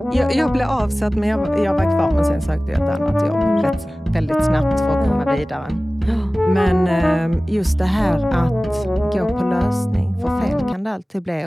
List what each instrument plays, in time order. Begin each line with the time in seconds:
Already playing: upright bass D2
0.03 trombone B3
0.14 upright bass E2, trombone C#4
0.36 trombone B3
0.48 upright bass A1
0.80 upright bass C#2
1.12 upright bass D2
1.34 trombone C#4
1.45 upright bass E2, trombone D4
1.67 trombone D4
1.78 upright bass F#2, trombone E4
2.10 upright bass D2, trombone D4
2.43 upright bass C#2
2.75 upright bass F2, trombone C#4
2.98 trombone D4
3.08 upright bass G#2
3.12 trombone D4
3.31 trombone E4
3.41 upright bass F#2
3.63 trombone C#4
3.73 upright bass E2
4.06 upright bass A1
4.27 trombone D#4, muted upright bass stroke
4.39 upright bass B1
4.62 trombone C#4
4.71 upright bass C#2
5.04 upright bass D#2, trombone B3
5.26 trombone C#4
5.37 upright bass E2
5.69 upright bass D2
6.02 upright bass C#2
6.34 upright bass F#2, trombone A4
6.55 trombone G#4
6.66 upright bass E2, trombone F#4
6.89 trombone E4
7.00 upright bass D#2, trombone D#4
7.33 upright bass E2
7.65 upright bass D2
7.98 upright bass A1, trombone D4
8.20 trombone C#4
8.31 upright bass B1, trombone B3
8.53 trombone A3
8.64 upright bass C#2, trombone G#3
8.85 trombone F#3
8.96 upright bass D2, trombone G#3
9.19 trombone A3
9.29 upright bass E2, trombone B3
9.61 upright bass G#2
9.94 upright bass F#2
10.17 trombone B3
10.26 upright bass E2
10.38 upright bass D2
10.48 upright bass B1, trombone D4
10.59 upright bass C#2, trombone B3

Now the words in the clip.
Jag, jag blev avsatt, men jag, jag, var kvar. Men sen sökte jag ett annat jobb mm. rätt, väldigt snabbt för att ja. komma vidare. Men eh, just det här att gå på lösning, för fel mm. kan det alltid bli.